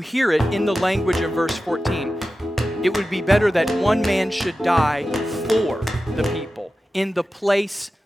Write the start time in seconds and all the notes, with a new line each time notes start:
0.38 E3 B3 E4 G#4, cajon bass
0.57 B3 E4 G#4
0.76 muted nylon-string guitar stroke, cajon slap, clap
0.95 B3 E4 G#4, cajon bass
1.12 E3 B3 E4 G#4, cajon bass, cajon slap, clap
1.31 B3 E4 G#4
1.49 muted nylon-string guitar stroke, cajon slap, clap
1.68 B3 E4 G#4
1.85 E3 B3 E4 G#4, cajon bass
2.03 B3 E4 G#4
2.21 muted nylon-string guitar stroke, cajon slap, clap
2.40 B3 E4 G#4, cajon bass, cajon slap
2.58 E3 B3 E4 G#4, cajon bass, clap
2.76 B3 E4 G#4
2.94 muted nylon-string guitar stroke, cajon slap, clap
3.13 B3 E4 G#4
3.31 muted nylon-string guitar stroke, cajon bass
3.58 F3 C4 F4 A4
3.63 F3 C4 F4 A4
3.67 C4 F4 A4, cajon slap, clap
3.85 F3 C4 F4 A4, cajon bass
4.04 C4 F4 A4, cajon bass, cajon slap, clap
4.22 cajon slap
4.40 muted nylon-string guitar stroke, cajon slap, clap
4.60 C4 F4 A4
4.77 muted nylon-string guitar stroke, cajon bass
5.01 E3 B3 E4 G#4
5.05 E3 B3 E4 G#4
5.10 E3 B3 E4 G#4, clap
5.14 E3 B3 E4 G#4, cajon slap
5.33 E3 B3 E4 G#4, cajon slap
5.45 cajon slap
5.50 B3 E4 G#4, clap
5.57 cajon slap
5.70 cajon slap
5.82 cajon bass
5.87 muted nylon-string guitar stroke, clap
5.94 cajon bass
6.06 B3 E4 G#4, cajon bass
6.10 E3 B3 E4 G#4
6.15 E3 B3 E4 G#4, cajon bass
6.19 E3 B3 E4 G#4
6.24 E3 B3 E4 G#4, cajon bass, clap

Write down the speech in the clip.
hear it in the language of verse 14. It would be better that one man should die for the people, in the place